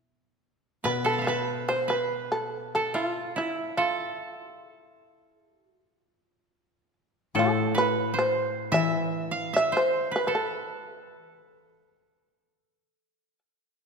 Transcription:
0.84 koto B2 B4, shamisen B4
1.04 koto A4 C6, shamisen A4
1.09 koto A5 B5
1.18 koto E5 F5
1.24 shamisen B4, koto B4 C5
1.68 koto C5, shamisen C5
1.88 koto B4, shamisen B4
2.32 shamisen A4
2.75 shamisen A4, koto A4
2.94 koto F4, shamisen F4
3.36 koto E4, shamisen E4
3.77 shamisen F4, koto A4
4.24 shamisen F#4
4.43 shamisen G4
4.61 shamisen G#4
4.79 shamisen A4
5.30 koto G#4
5.50 koto G4
5.70 koto F#4
5.90 koto F4
7.35 koto A2 A4
7.39 shamisen A4
7.75 koto B4, shamisen B4
8.14 koto C5
8.19 shamisen C5
8.72 koto E3 E5, shamisen E5
9.31 koto F5
9.53 koto E5, shamisen E5
9.72 koto C5
9.77 shamisen C5
10.11 koto B4
10.16 shamisen B4
10.27 koto A4, shamisen B4
10.35 shamisen A4

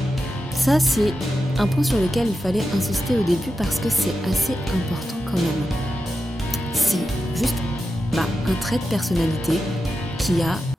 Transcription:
Already playing: fingered electric bass D2, distorted electric guitar F2 C3, clean electric guitar F2 A3
0.17 fingered electric bass D2, distorted electric guitar F2 C3 F3, clean electric guitar F4, kick, closed hi-hat
0.51 fingered electric bass C2, distorted electric guitar F2 C3, clean electric guitar C4, closed hi-hat
0.86 distorted electric guitar F2 C3 F3, clean electric guitar A3, kick, closed hi-hat
1.04 fingered electric bass F1
1.21 distorted electric guitar F2 C3, clean electric guitar C4, snare, closed hi-hat
1.55 fingered electric bass F1, distorted electric guitar F2 C3, clean electric guitar F4, kick, closed hi-hat
1.90 fingered electric bass G1, distorted electric guitar G2 D3 G3, clean electric guitar G2, kick, closed hi-hat
2.25 distorted electric guitar G2 D3, closed hi-hat
2.42 fingered electric bass F1
2.60 distorted electric guitar G2 D3, clean electric guitar A#3, snare, closed hi-hat
2.94 fingered electric bass F1, distorted electric guitar G2 D3 G3, clean electric guitar G4, kick, closed hi-hat
3.28 fingered electric bass D2, distorted electric guitar G2 D3, clean electric guitar D4, closed hi-hat
3.64 distorted electric guitar G2 D3 G3, clean electric guitar A#3, kick, closed hi-hat
3.80 fingered electric bass G1
3.98 distorted electric guitar G2 D3, clean electric guitar D4, snare, closed hi-hat
4.32 fingered electric bass D2, distorted electric guitar G2 D3 G3, clean electric guitar G4, kick, closed hi-hat
4.67 fingered electric bass D#2, distorted electric guitar D#3 A#3 D#4, clean electric guitar D#3, kick, closed hi-hat
5.02 distorted electric guitar D#3 A#3, closed hi-hat
5.20 fingered electric bass C2
5.36 distorted electric guitar D#3 A#3, clean electric guitar A#3, snare, closed hi-hat
5.70 fingered electric bass C2, distorted electric guitar D#3 A#3 D#4, clean electric guitar F#4, kick, closed hi-hat
6.05 fingered electric bass A#1, distorted electric guitar D#3 A#3, clean electric guitar D#4, closed hi-hat
6.39 distorted electric guitar D#3 A#3 D#4, clean electric guitar A#3, kick, closed hi-hat
6.57 fingered electric bass D#2
6.75 distorted electric guitar D#3 A#3, clean electric guitar D#4, snare, closed hi-hat
7.08 fingered electric bass C2, distorted electric guitar D#3 A#3, clean electric guitar F#4, kick, closed hi-hat
7.43 fingered electric bass A#1, distorted electric guitar A#2 F3 A#3, clean electric guitar A#2, kick, closed hi-hat
7.77 distorted electric guitar A#2 F3, closed hi-hat
7.96 fingered electric bass G1
8.12 distorted electric guitar A#2 F3, clean electric guitar A#3, snare, closed hi-hat
8.47 fingered electric bass G1, distorted electric guitar A#2 F3 A#3, clean electric guitar F4, kick, closed hi-hat
8.81 fingered electric bass F2, distorted electric guitar A#2 F3, clean electric guitar D4, closed hi-hat
9.15 distorted electric guitar A#2 F3 A#3, clean electric guitar A#3, kick, closed hi-hat
9.35 fingered electric bass A#1
9.50 distorted electric guitar A#2 F3, clean electric guitar D4, snare, closed hi-hat
9.84 fingered electric bass F#1, distorted electric guitar A#2 F3 A#3, clean electric guitar F4, kick, closed hi-hat
10.19 fingered electric bass F1, distorted electric guitar F2 C3 F3, clean electric guitar F2, kick, closed hi-hat
10.54 distorted electric guitar F2 C3, closed hi-hat

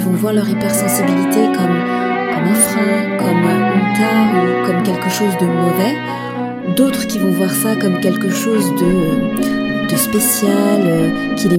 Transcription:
Already playing: felt piano B1, double bass B1, cello A3
0.06 vibraphone D5
0.21 vibraphone D5
0.34 vibraphone G4
0.48 felt piano B2, violin section D4
0.75 cello B3, vibraphone G4
0.90 vibraphone G5
1.03 cello C#4, violin section E4
1.17 vibraphone G4
1.29 violin section F#4, vibraphone D5
1.57 felt piano B1, cello B3, vibraphone G4
1.71 vibraphone D5
1.86 vibraphone D5
2.00 vibraphone G4
2.12 felt piano B3, violin section G4
2.39 cello A3, violin section D4, vibraphone G4
2.54 vibraphone G5
2.66 cello G3
2.80 vibraphone G4
2.93 vibraphone D5
3.19 felt piano B1, double bass B1, cello G#3, violin section D#4, vibraphone B4
3.34 vibraphone F#5
3.46 violin section F#4, vibraphone F#5
3.60 vibraphone B4
3.74 felt piano F#2, violin section G#4
4.01 cello A3, vibraphone B4
4.16 vibraphone B5
4.31 cello B3, violin section F#4
4.44 vibraphone B4
4.59 vibraphone F#5
4.88 felt piano B1, cello F#3, violin section D#4, vibraphone B4
5.03 vibraphone F#5
5.18 vibraphone F#5
5.33 vibraphone B4
5.47 felt piano B3, violin section F#4
5.77 violin section D#4, vibraphone B4
5.92 vibraphone B5
6.07 violin section C#4
6.22 vibraphone B4
6.35 violin section B3, vibraphone F#5
6.64 double bass F#1, felt piano F#2, cello G#3, violin section C#5
6.91 cello F#3, felt piano A3
7.19 felt piano C#4 F#4, violin section D#5
7.48 felt piano C#3
7.75 cello B3, felt piano C#4 F#4
8.02 cello A3, felt piano A3
8.30 felt piano F#2, violin section C#5
8.57 felt piano C#3, violin section B4
8.83 cello G#3, felt piano C#4 F#4, violin section C#5
9.10 felt piano A3
9.37 cello F#3, felt piano C#4 F#4, violin section D#5
9.64 felt piano C#3, cello G#3
9.91 double bass A1, felt piano A2, cello A3, violin section C#5
10.17 felt piano A3, cello B3
10.45 cello B3, felt piano C#4 E4, violin section E5
10.73 felt piano E3
10.99 cello A3, felt piano C#4 E4, violin section D#5
11.28 cello G#3, felt piano A3

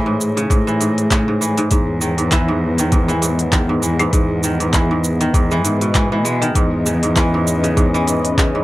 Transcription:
Already playing: cello A2, kora E3, analog synth pad G#4 C#5
0.06 kora G#2
0.21 shaker
0.37 kora C#3, open hi-hat, shaker
0.50 kora G#2, cello A2, kick, open hi-hat, shaker
0.67 kora E3, shaker
0.80 kora G#2, open hi-hat, shaker
0.98 open hi-hat, shaker
1.10 kora C#3, kick, clap, open hi-hat, shaker
1.28 kora G#2
1.41 kora E3, shaker
1.58 kora G#2, open hi-hat, shaker
1.71 cello E2, kora G#2, kick, open hi-hat, shaker
1.92 analog synth pad B3
2.01 kora D#3, shaker
2.18 kora G#2, open hi-hat, shaker
2.32 kora E3, kick, clap, open hi-hat, shaker
2.48 kora G#2
2.78 kora D#3, open hi-hat, shaker
2.87 analog synth pad D#5
2.92 kora G#2, kick, open hi-hat, shaker
3.08 kora E3, shaker
3.22 kora G#2, open hi-hat, shaker
3.39 open hi-hat, shaker
3.52 kora D#3, kick, clap, open hi-hat, shaker
3.69 kora G#2
3.82 cello E2, kora E3, shaker
3.99 kora G#2, open hi-hat, claves, shaker
4.13 cello E2, kora G#2, kick, open hi-hat, shaker
4.43 kora D#3, shaker
4.60 kora G#2, open hi-hat, shaker
4.73 kora E3, kick, clap, open hi-hat, shaker
4.91 kora G#2
5.04 shaker
5.21 kora D#3, open hi-hat, shaker
5.34 cello E2, kora G#2, kick, open hi-hat, shaker
5.51 kora E3, shaker
5.65 cello G#2, kora G#2, open hi-hat, shaker
5.81 kora B2, open hi-hat, shaker
5.94 kora E3, kick, clap, open hi-hat, shaker
6.12 kora E3
6.25 cello B2, kora G#3, open hi-hat, shaker
6.42 kora D#3, open hi-hat, shaker
6.55 cello E2, kora G#2, kick, open hi-hat, shaker
6.86 kora C#3, shaker
7.03 kora G#2, open hi-hat, shaker
7.10 analog synth pad B4
7.16 kora E3, analog synth pad C#4, kick, clap, open hi-hat, shaker
7.34 kora G#2
7.47 shaker
7.64 kora C#3, open hi-hat, shaker
7.77 kora G#2, kick, open hi-hat, shaker
7.94 kora E3, shaker
8.07 kora G#2, open hi-hat, shaker
8.25 open hi-hat, shaker
8.38 kora C#3, kick, clap, open hi-hat, shaker
8.55 kora G#2

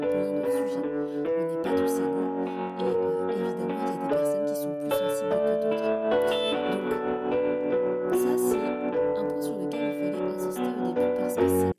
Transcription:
Already playing: clean electric guitar D3 F#3, felt piano D4
0.02 clean electric guitar D4, felt piano B4
0.43 clean electric guitar C#3, felt piano B4
0.84 clean electric guitar D3
1.25 clean electric guitar E3, felt piano B4
1.65 clean electric guitar F#2 F#3 A#3 C#4, felt piano A#4
1.70 felt piano C#4
2.47 clean electric guitar C#4
2.81 felt piano B4
2.87 clean electric guitar F#3, felt piano A#4
3.29 clean electric guitar A#3
3.69 clean electric guitar C#4
4.09 clean electric guitar D3, felt piano A4 D5
4.91 clean electric guitar A4, felt piano C#5
5.31 clean electric guitar A3, felt piano D5
5.71 clean electric guitar E4
6.11 felt piano D4 B4, clean electric guitar F#4
6.31 clean electric guitar A4
6.52 clean electric guitar D3 F#3 B3 D4 F#4
6.91 felt piano A4
7.31 clean electric guitar D4, felt piano B4
7.70 clean electric guitar F#3, felt piano B4
8.12 clean electric guitar B3, felt piano F#4
8.51 clean electric guitar D4, felt piano A4
8.93 clean electric guitar D3, felt piano D4 B4
9.73 clean electric guitar D4
10.13 clean electric guitar F#3
10.56 clean electric guitar B3
10.96 clean electric guitar D4, felt piano B4
11.36 cello F#2, clean electric guitar F#2 F#3 A#3 C#4, felt piano C#4 F#4 A#4

